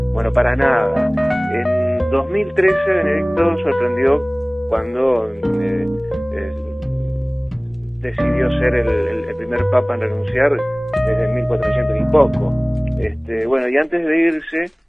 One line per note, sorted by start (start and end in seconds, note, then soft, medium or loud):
0.00 0.58 B1 loud
0.00 0.44 B4 loud
0.62 1.27 D#2 medium
0.62 0.97 B4 loud
0.95 1.44 D#3 medium
0.95 1.44 A3 medium
0.95 1.45 C4 medium
0.95 1.06 D#5 medium
1.17 1.31 D#5 loud
1.30 1.96 F#2 medium
1.30 1.62 F#5 loud
1.65 1.97 D#5 medium
2.00 2.65 D#2 medium
2.00 2.64 C5 medium
2.68 3.34 E2 medium
2.68 3.39 D5 loud
3.02 3.51 G3 soft
3.02 3.52 D4 soft
3.02 3.52 F#4 medium
3.37 4.03 F#2 medium
3.37 3.70 B4 medium
3.72 5.49 B4 medium
4.07 4.72 D2 medium
4.76 5.41 E2 medium
5.43 6.10 A#1 medium
5.43 5.93 G#3 medium
5.43 5.93 C4 soft
5.43 5.93 D4 medium
5.43 6.14 A#4 medium
6.11 6.79 D2 medium
6.11 7.46 C5 medium
6.82 7.47 C2 loud
7.51 8.16 A#1 medium
8.18 8.86 C2 medium
8.18 8.68 E3 medium
8.18 8.68 B3 soft
8.18 8.69 D4 medium
8.18 8.90 D5 medium
8.87 9.54 E2 medium
8.87 9.53 B4 medium
9.56 10.23 G2 loud
9.56 10.56 B4 medium
10.27 10.93 A#1 medium
10.59 10.92 C5 medium
10.94 11.61 B1 loud
10.94 11.61 D#5 loud
11.63 12.30 C2 loud
11.63 12.97 D#5 medium
11.98 12.98 D#3 medium
11.98 12.98 A3 soft
11.98 12.99 C4 medium
12.33 12.99 B1 loud
13.02 13.51 D#2 medium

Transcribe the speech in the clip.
Bueno, para nada. En 2013 Benedicto sorprendió cuando eh, eh, decidió ser el, el- primer papa en renunciar desde 1400 y poco. Este, bueno, y antes de irse